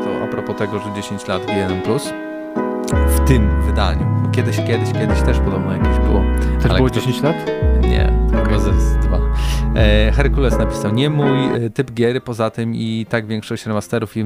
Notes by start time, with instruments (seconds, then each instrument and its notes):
Already playing: grand piano G#3 B3 D#4 F#4 B4
1.32 nylon-string guitar F#4 B4
1.48 nylon-string guitar D#4 G#4
1.69 nylon-string guitar C#4 F#4
1.84 nylon-string guitar G#3 C#4
2.05 nylon-string guitar G#3 D#4
2.55 grand piano G#3 B3 D#4 F#4 B4
2.90 808-style bass C#2, analog synth pad C#3 E3 G#3 B3, grand piano G#3 B3 C#4 D#4
2.95 grand piano B4
3.01 grand piano E4
4.01 808-style bass G#2
4.37 nylon-string guitar G#3 D#4
4.58 nylon-string guitar B3 E4
4.73 nylon-string guitar C#4 F#4
4.94 nylon-string guitar D#4 G#4
5.08 808-style bass C2, analog synth pad D3 A#3 C4, grand piano G3 C4 D4 E4 A#4
5.80 808-style bass B1, analog synth pad D#3 A3 B3 F#4, grand piano A3 B3 D#4 F#4
5.84 grand piano B4
7.26 nylon-string guitar D#4 G#4
7.47 nylon-string guitar D#4 A4
7.62 808-style bass B1
7.83 nylon-string guitar C#4 F#4
7.98 808-style bass A1
8.33 analog synth pad C#3 A3 E4 G#4, grand piano A3 C#4 E4 G#4
8.37 grand piano C#5
8.71 808-style bass A1
9.79 808-style bass A1
10.51 grand piano A3 C#4 E4 G#4 C5
10.59 grand piano C#5
11.22 analog synth pad D#3 B3 F#4, grand piano G#3 B3 D#4 F#4
11.26 grand piano B4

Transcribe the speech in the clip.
To a propos tego, że 10 lat GNM+. W tym wydaniu, bo kiedyś, kiedyś, kiedyś też podobno jakieś było. Też było kto... 10 lat? Nie, to okay. chyba ze dwa. E, Herkules napisał, nie mój e, typ giery, poza tym i tak większość remasterów i